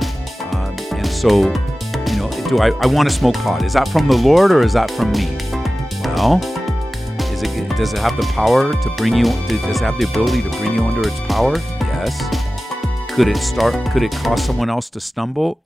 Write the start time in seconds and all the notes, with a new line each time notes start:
Already playing: A4 E5
0.01 kick, snare, closed hi-hat
0.14 C2, closed hi-hat
0.26 muted clean electric guitar stroke, open hi-hat
0.40 C4 E4 A4, closed hi-hat
0.52 kick, closed hi-hat
0.66 closed hi-hat
0.78 D4 E4 G4 A4, finger snap, open hi-hat
0.91 E2 D4 E4 G4 A4, kick, closed hi-hat, high conga
1.03 muted clean electric guitar stroke, kick, snare, closed hi-hat
1.17 muted clean electric guitar stroke, closed hi-hat
1.29 A1, finger snap, open hi-hat
1.42 E2 D4 E4 G4 C5, closed hi-hat
1.55 C2 C4 E4 B4, kick, closed hi-hat
1.67 closed hi-hat, low conga
1.81 A2, open hi-hat
1.93 C2 C4 D4 E4 G4 A4, finger snap, closed hi-hat, low conga
2.06 kick, snare, closed hi-hat
2.19 C2, closed hi-hat
2.31 C4 D4 E4 G4, muted clean electric guitar stroke, open hi-hat
2.45 C4 E4 B4, closed hi-hat, high conga
2.58 kick, closed hi-hat
2.71 closed hi-hat
2.83 C2, finger snap, open hi-hat
2.96 C3, closed hi-hat
3.09 E2, muted clean electric guitar stroke, kick, snare, closed hi-hat
3.22 D4 E4 G4 A4, muted clean electric guitar stroke, closed hi-hat
3.34 A2 C4 G4 A4 G5, finger snap, open hi-hat
3.47 closed hi-hat, high conga
3.60 A1, kick, closed hi-hat
3.73 closed hi-hat, low conga
3.86 G2, open hi-hat
3.99 A1 C4 G4 A4, finger snap, closed hi-hat, low conga
4.11 kick, snare, closed hi-hat
4.25 A1, closed hi-hat
4.37 muted clean electric guitar stroke, open hi-hat
4.50 C4 G4 A4, closed hi-hat
4.63 kick, closed hi-hat
4.76 closed hi-hat
4.88 C4 E4 G4 B4, finger snap, open hi-hat
5.01 D2 C4 E4 G4 B4, kick, closed hi-hat, high conga
5.14 muted clean electric guitar stroke, kick, snare, closed hi-hat
5.27 muted clean electric guitar stroke, closed hi-hat
5.40 G1, finger snap, open hi-hat
5.52 C2 C4 E4 G4 C5, closed hi-hat
5.65 A1 C4 G4 A4, kick, closed hi-hat
5.79 closed hi-hat, low conga
5.91 G2, open hi-hat
6.04 A1 C4 E4 G4 A4 B4, finger snap, closed hi-hat, low conga
6.17 kick, snare, closed hi-hat
6.30 A1, closed hi-hat
6.41 C4 E4 G4 C5, muted clean electric guitar stroke, open hi-hat
6.55 C4 G4 A4, closed hi-hat, high conga
6.68 kick, closed hi-hat
6.81 closed hi-hat
6.93 A1, finger snap, open hi-hat
7.07 A2, closed hi-hat
7.19 C4 E4 G4 C5, muted clean electric guitar stroke, kick, snare, closed hi-hat
7.32 muted clean electric guitar stroke, closed hi-hat
7.44 C2 C4 E4 G4 B4, finger snap, open hi-hat
7.58 G2, closed hi-hat, high conga
7.70 D2 D4 F#4 C5 F#5 D6, kick, closed hi-hat
7.84 closed hi-hat, low conga
7.96 C2, open hi-hat
8.09 D2 D4 F#4 C5, finger snap, closed hi-hat, low conga
8.22 kick, snare, closed hi-hat
8.35 D2, closed hi-hat
8.47 muted clean electric guitar stroke, open hi-hat
8.60 D4 F#4 C5, closed hi-hat
8.73 kick, closed hi-hat
8.86 closed hi-hat
8.98 C4 E4 F#4 A4, finger snap, open hi-hat
9.12 F#2 C4 E4 F#4 A4, kick, closed hi-hat, high conga
9.24 muted clean electric guitar stroke, kick, snare, closed hi-hat
9.37 muted clean electric guitar stroke, closed hi-hat
9.50 C2, finger snap, open hi-hat
9.63 F#2 C4 E4 F#4 B4, closed hi-hat
9.75 D2 D4 F#4 C5, kick, closed hi-hat
9.89 closed hi-hat, low conga
10.01 C2, open hi-hat
10.14 D2 C4 D4 E4 F#4 A4 C5, finger snap, closed hi-hat, low conga
10.27 kick, snare, closed hi-hat
10.40 D2, closed hi-hat
10.51 C4 E4 F#4 B5, muted clean electric guitar stroke, open hi-hat
10.65 D4 F#4 C5, closed hi-hat, high conga
10.78 kick, closed hi-hat
10.91 closed hi-hat
11.04 D2, finger snap, open hi-hat
11.17 A1, closed hi-hat
11.29 F#2, muted clean electric guitar stroke, kick, snare, closed hi-hat
11.42 C4 E4 F#4 A4, muted clean electric guitar stroke, closed hi-hat
11.55 A1, finger snap, open hi-hat
11.69 closed hi-hat, high conga
11.80 G1 B3 F#4 A4 B5, kick, closed hi-hat
11.93 closed hi-hat, low conga
12.06 D2, open hi-hat
12.19 G1 B3 F#4 A4, finger snap, closed hi-hat, low conga
12.32 kick, snare, closed hi-hat
12.45 G1, closed hi-hat
12.57 muted clean electric guitar stroke, open hi-hat
12.71 B3 F#4 B4, closed hi-hat
12.83 kick, closed hi-hat
12.97 closed hi-hat
13.09 B3 D4 F#4 A4, finger snap, open hi-hat
13.22 B1 B3 D4 F#4 A4, kick, closed hi-hat, high conga
13.34 muted clean electric guitar stroke, kick, snare, closed hi-hat
13.48 muted clean electric guitar stroke, closed hi-hat
13.60 D2, finger snap, open hi-hat
13.73 B1 B3 D4 F#4 B4, closed hi-hat
13.85 G1 B3 F#4 A4, kick, closed hi-hat
13.99 closed hi-hat, low conga
14.12 D2, snare, open hi-hat
14.24 G1 B3 D4 F#4 A4, finger snap, closed hi-hat, low conga
14.37 kick, snare, closed hi-hat
14.50 G1, closed hi-hat